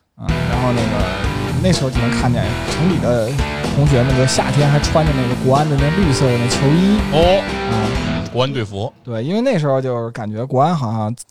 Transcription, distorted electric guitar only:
0.29 E2 B2 E3
0.53 G2 D3 G3
0.77 E2 B2 E3
1.00 B2 F#3 B3
1.24 G2 D3 G3
1.48 E2 B2
1.95 A#2 F3 A#3
2.20 E2 B2
2.43 E2 B2 E3
2.67 G2 D3 G3
2.91 E2 B2
3.38 D3 A3 D4
3.64 E2 B2
3.87 E2 B2 E3
4.11 A2 E3 A3
4.35 C3 G3 C4
4.59 A2 E3 A3
4.83 E3 B3 E4
5.07 C3 G3 C4
5.31 A2 E3
5.79 D#3 A#3 D#4
6.02 G2 D3 G3
6.27 G3 D4 G4
6.51 C3 G3 C4
6.98 G2 D3 G3
7.23 G3 D4 G4
7.47 C3 G3 C4
7.95 E2 B2 E3

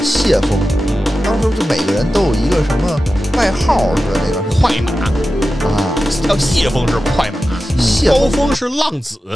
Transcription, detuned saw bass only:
0.15 G1
0.70 G1
1.97 D1
2.15 G1
3.06 G1
3.42 F1
3.61 D1
4.88 A1
5.06 D1
5.97 D1
6.51 D1
7.79 A1
7.97 D1

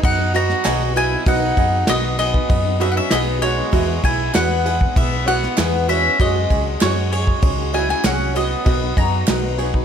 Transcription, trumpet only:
0.03 D#4
0.35 F#4
0.96 E4
1.27 D#4
1.88 B3
2.19 B3
2.80 C#4
2.91 D#4
2.96 C#4
3.12 B3
3.42 G#3
4.04 E4
4.34 B3
4.97 B3
5.28 B3
5.90 C#4
6.21 G#3
6.82 G#3
7.14 G#3
7.75 E4
7.91 E4
8.06 C#4
8.37 B3
8.99 F#4

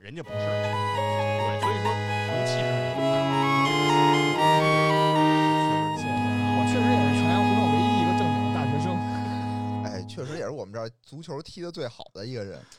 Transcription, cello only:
0.29 G#2
0.96 G#2
1.64 G#2
2.32 B2
2.98 C#3
3.66 D3
4.38 D#3
5.98 G#2

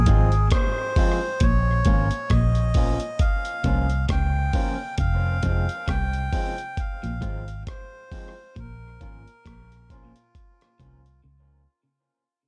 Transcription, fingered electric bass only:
0.08 G#1
1.42 A#1
1.86 G#1
2.31 A#1
3.65 C2
4.10 C#2
4.99 F1
5.44 F1
5.89 C2
7.04 A#1
7.23 G#1
8.57 A#1
9.02 G#1
9.46 A#1
10.80 C2
11.25 C#2

